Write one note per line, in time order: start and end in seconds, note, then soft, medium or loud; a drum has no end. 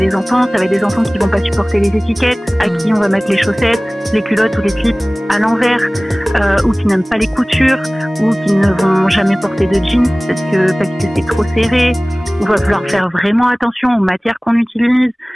0.00 2.47 D#3 medium
0.00 3.84 A#3 medium
0.00 7.53 F4 medium
0.00 1.23 C5 loud
0.00 4.49 F5 medium
0.11 open hi-hat soft
0.11 cabasa soft
0.16 cabasa soft
0.21 cabasa soft
0.27 cabasa medium
0.37 cabasa soft
0.42 cabasa soft
0.58 open hi-hat medium
0.58 cabasa soft
0.73 open hi-hat soft
0.73 cabasa soft
0.79 open hi-hat soft
0.84 open hi-hat soft
0.89 mid tom medium
0.89 open hi-hat soft
0.89 cabasa medium
0.94 open hi-hat soft
1.00 open hi-hat soft
1.05 kick medium
1.05 mid tom medium
1.05 open hi-hat soft
1.05 cabasa soft
1.21 2.11 D#2 medium
1.21 1.89 A#4 medium
1.21 cross-stick medium
1.21 open hi-hat medium
1.21 cabasa soft
1.37 cabasa soft
1.53 kick medium
1.53 cabasa medium
1.68 cabasa soft
1.84 open hi-hat medium
1.84 cabasa soft
2.00 cabasa soft
2.16 2.29 D#2 medium
2.16 2.45 G#4 medium
2.16 cabasa medium
2.31 open hi-hat soft
2.31 cabasa soft
2.47 2.60 C#2 medium
2.47 7.53 C#3 medium
2.47 3.07 A#4 loud
2.47 kick loud
2.47 open hi-hat medium
2.47 cabasa soft
2.61 7.53 G#3 medium
2.61 open hi-hat soft
2.61 cabasa soft
2.68 9.01 D#4 medium
2.79 cabasa medium
2.95 cabasa soft
3.03 cabasa soft
3.10 3.76 C5 loud
3.10 open hi-hat soft
3.21 open hi-hat soft
3.26 open hi-hat soft
3.26 cabasa soft
3.31 open hi-hat soft
3.31 cabasa soft
3.37 cabasa soft
3.42 mid tom medium
3.42 cabasa medium
3.53 cabasa soft
3.58 kick loud
3.58 mid tom medium
3.58 open hi-hat soft
3.58 cabasa soft
3.73 4.36 C#5 medium
3.73 cross-stick medium
3.73 open hi-hat medium
3.73 cabasa soft
3.90 cabasa soft
4.00 cabasa soft
4.05 kick medium
4.05 cabasa medium
4.37 4.71 C#5 medium
4.37 open hi-hat medium
4.37 cabasa soft
4.53 kick medium
4.53 cabasa soft
4.68 4.94 G#1 medium
4.68 5.02 C5 medium
4.68 cabasa medium
4.84 open hi-hat soft
4.84 cabasa soft
5.00 5.12 C#2 loud
5.00 6.28 A#4 loud
5.00 open hi-hat medium
5.00 cabasa soft
5.16 open hi-hat soft
5.16 cabasa soft
5.32 cabasa medium
5.48 cabasa soft
5.63 open hi-hat medium
5.63 cabasa soft
5.79 open hi-hat soft
5.79 cabasa soft
5.95 mid tom medium
5.95 cabasa medium
6.10 kick loud
6.10 mid tom medium
6.10 open hi-hat soft
6.10 cabasa soft
6.26 6.57 C#2 medium
6.26 6.94 G#4 medium
6.26 cross-stick medium
6.26 open hi-hat medium
6.26 cabasa soft
6.42 cabasa soft
6.58 6.71 G#1 medium
6.58 kick medium
6.58 cabasa medium
6.73 6.86 F2 medium
6.73 open hi-hat soft
6.73 cabasa soft
6.89 open hi-hat medium
6.89 cabasa soft
7.05 open hi-hat soft
7.05 cabasa soft
7.21 7.34 G#1 medium
7.21 8.12 D#5 loud
7.21 cabasa medium
7.37 open hi-hat soft
7.37 cabasa soft
7.52 7.65 D#2 medium
7.52 10.04 D#3 medium
7.52 12.58 D#3 medium
7.52 kick loud
7.52 open hi-hat medium
7.52 cabasa soft
7.68 open hi-hat soft
7.68 cabasa soft
7.84 8.47 A#3 medium
7.84 cabasa medium
7.91 13.04 A#3 medium
8.00 cabasa soft
8.16 8.78 D#4 medium
8.16 13.04 F4 medium
8.16 8.81 D#5 loud
8.16 open hi-hat medium
8.16 cabasa soft
8.32 open hi-hat soft
8.32 cabasa soft
8.47 10.36 A#3 medium
8.47 cabasa medium
8.63 kick medium
8.63 mid tom medium
8.63 open hi-hat soft
8.63 cabasa soft
8.73 13.04 F5 medium
8.79 9.42 D#4 medium
8.79 9.44 F5 medium
8.79 cross-stick medium
8.79 open hi-hat medium
8.79 cabasa soft
8.95 cabasa soft
9.10 9.73 F4 medium
9.10 kick medium
9.10 cabasa medium
9.26 cabasa soft
9.42 10.68 D#4 medium
9.42 9.73 C#5 medium
9.42 open hi-hat medium
9.42 cabasa soft
9.58 kick medium
9.58 cabasa soft
9.73 9.99 A#1 medium
9.73 11.62 F4 medium
9.73 11.59 D#5 medium
9.73 cabasa medium
9.89 open hi-hat soft
9.89 cabasa soft
10.05 10.18 D#2 medium
10.05 12.63 D#3 medium
10.05 open hi-hat medium
10.21 open hi-hat soft
10.21 cabasa soft
10.37 10.99 A#3 medium
10.37 cabasa medium
10.53 cabasa soft
10.68 11.31 D#4 medium
10.68 open hi-hat medium
10.68 cabasa soft
10.84 open hi-hat soft
10.84 cabasa soft
11.00 13.04 A#3 medium
11.00 mid tom medium
11.00 cabasa medium
11.16 kick medium
11.16 mid tom medium
11.16 open hi-hat soft
11.16 cabasa soft
11.21 cabasa soft
11.26 cabasa soft
11.31 12.21 D#2 medium
11.31 11.94 D#4 medium
11.31 cross-stick medium
11.31 open hi-hat medium
11.31 cabasa soft
11.37 cabasa soft
11.42 cabasa soft
11.47 cabasa soft
11.63 12.25 F4 medium
11.63 kick medium
11.63 cabasa medium
11.79 cabasa soft
11.94 13.04 D#4 medium
11.94 open hi-hat medium
11.94 cabasa soft
12.10 cabasa soft
12.26 12.39 D#2 medium
12.26 13.04 F4 medium
12.26 12.59 G4 medium
12.26 cabasa medium
12.41 open hi-hat soft
12.41 cabasa soft
12.57 12.70 C#2 medium
12.57 13.04 C#3 medium
12.57 13.04 G#4 medium
12.57 kick loud
12.57 open hi-hat medium
12.57 cabasa soft
12.65 open hi-hat soft
12.73 cabasa soft
12.89 13.04 G#3 medium
12.89 cabasa medium